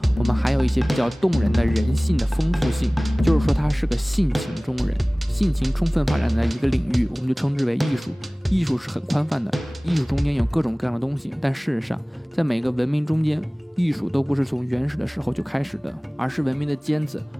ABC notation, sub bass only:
X:1
M:4/4
L:1/8
Q:"Swing 16ths" 1/4=139
K:Gphr
V:1 name="Sub bass" clef=bass
C,,4 z2 D,,2- | D,,2 G,,,2 C,,3 C,, | G,,,4 z2 A,,,2- | A,,,2 F,,,2 D,,2 z2 |
z8 | z8 | z8 | z8 |]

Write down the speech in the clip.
我们还有一些比较动人的人性的丰富性，就是说他是个性情中人。性情充分发展的一个领域，我们就称之为艺术。艺术是很宽泛的，艺术中间有各种各样的东西。但事实上，在每个文明中间，艺术都不是从原始的时候就开始的，而是文明的尖子。